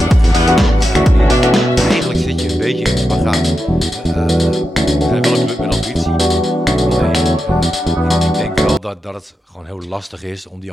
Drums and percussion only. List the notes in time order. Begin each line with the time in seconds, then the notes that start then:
0.00 closed hi-hat
0.11 kick, closed hi-hat
0.24 open hi-hat
0.35 open hi-hat
0.48 closed hi-hat
0.58 kick, snare, closed hi-hat
0.82 open hi-hat
0.95 finger snap, closed hi-hat
1.06 kick, closed hi-hat
1.30 open hi-hat
1.43 finger snap, closed hi-hat
1.54 snare, closed hi-hat
1.77 open hi-hat
1.90 snare, closed hi-hat
2.02 tambourine
2.15 tambourine
2.38 tambourine
2.49 tambourine
2.62 tambourine
2.86 finger snap, tambourine
2.97 tambourine
3.10 tambourine
3.33 finger snap, tambourine
3.44 tambourine
3.57 tambourine
3.81 tambourine
3.92 tambourine
4.05 tambourine
4.29 tambourine
4.40 tambourine
4.53 tambourine
4.76 finger snap, tambourine
4.87 tambourine
5.01 tambourine
5.24 finger snap, tambourine
5.35 tambourine
5.48 tambourine
5.72 tambourine
5.83 tambourine
5.96 tambourine
6.20 tambourine
6.30 tambourine
6.44 tambourine
6.67 finger snap, tambourine
6.78 tambourine
6.91 tambourine
7.15 finger snap, tambourine
7.26 tambourine
7.39 tambourine
7.62 tambourine
7.73 tambourine
7.87 tambourine
8.10 tambourine
8.21 tambourine
8.34 tambourine
8.58 finger snap, tambourine
8.69 tambourine